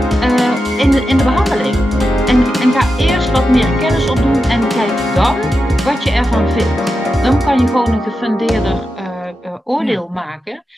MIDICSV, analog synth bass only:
0, 0, Header, 1, 2, 480
1, 0, Start_track
1, 0, Tempo, 540541
1, 1777, Time_signature, 4, 2, 24, 8
1, 8433, End_track
2, 0, Start_track
2, 0, Title_t, "Analog synth bass"
2, 0, Program_c, 0, 38
2, 101, Note_on_c, 0, 37, 100
2, 219, Note_off_c, 0, 37, 0
2, 582, Note_on_c, 0, 39, 50
2, 645, Note_off_c, 0, 39, 0
2, 741, Note_on_c, 0, 39, 86
2, 799, Note_off_c, 0, 39, 0
2, 824, Note_on_c, 0, 41, 52
2, 886, Note_off_c, 0, 41, 0
2, 982, Note_on_c, 0, 41, 85
2, 1039, Note_off_c, 0, 41, 0
2, 1219, Note_on_c, 0, 37, 99
2, 1278, Note_off_c, 0, 37, 0
2, 1538, Note_on_c, 0, 32, 92
2, 1657, Note_off_c, 0, 32, 0
2, 1702, Note_on_c, 0, 36, 88
2, 1759, Note_off_c, 0, 36, 0
2, 1781, Note_on_c, 0, 29, 121
2, 1958, Note_off_c, 0, 29, 0
2, 2020, Note_on_c, 0, 29, 90
2, 2138, Note_off_c, 0, 29, 0
2, 2500, Note_on_c, 0, 32, 45
2, 2564, Note_off_c, 0, 32, 0
2, 2660, Note_on_c, 0, 32, 83
2, 2718, Note_off_c, 0, 32, 0
2, 2741, Note_on_c, 0, 34, 113
2, 2859, Note_off_c, 0, 34, 0
2, 2902, Note_on_c, 0, 32, 90
2, 2959, Note_off_c, 0, 32, 0
2, 3141, Note_on_c, 0, 29, 98
2, 3199, Note_off_c, 0, 29, 0
2, 3223, Note_on_c, 0, 34, 101
2, 3340, Note_off_c, 0, 34, 0
2, 3461, Note_on_c, 0, 29, 112
2, 3579, Note_off_c, 0, 29, 0
2, 3700, Note_on_c, 0, 34, 105
2, 3877, Note_off_c, 0, 34, 0
2, 3941, Note_on_c, 0, 34, 99
2, 4059, Note_off_c, 0, 34, 0
2, 4424, Note_on_c, 0, 37, 49
2, 4486, Note_off_c, 0, 37, 0
2, 4581, Note_on_c, 0, 37, 87
2, 4639, Note_off_c, 0, 37, 0
2, 4662, Note_on_c, 0, 39, 48
2, 4725, Note_off_c, 0, 39, 0
2, 4821, Note_on_c, 0, 39, 91
2, 4878, Note_off_c, 0, 39, 0
2, 5062, Note_on_c, 0, 37, 92
2, 5119, Note_off_c, 0, 37, 0
2, 5378, Note_on_c, 0, 34, 109
2, 5497, Note_off_c, 0, 34, 0
2, 5541, Note_on_c, 0, 34, 84
2, 5599, Note_off_c, 0, 34, 0
2, 5617, Note_on_c, 0, 39, 125
2, 5795, Note_off_c, 0, 39, 0
2, 5857, Note_on_c, 0, 39, 91
2, 5977, Note_off_c, 0, 39, 0
2, 6338, Note_on_c, 0, 43, 47
2, 6402, Note_off_c, 0, 43, 0
2, 6500, Note_on_c, 0, 43, 76
2, 6558, Note_off_c, 0, 43, 0
2, 6576, Note_on_c, 0, 41, 49
2, 6640, Note_off_c, 0, 41, 0
2, 6736, Note_on_c, 0, 41, 90
2, 6795, Note_off_c, 0, 41, 0
2, 6980, Note_on_c, 0, 39, 85
2, 7038, Note_off_c, 0, 39, 0
2, 7538, Note_on_c, 0, 34, 101
2, 7761, Note_off_c, 0, 34, 0
2, 8433, End_track
0, 0, End_of_file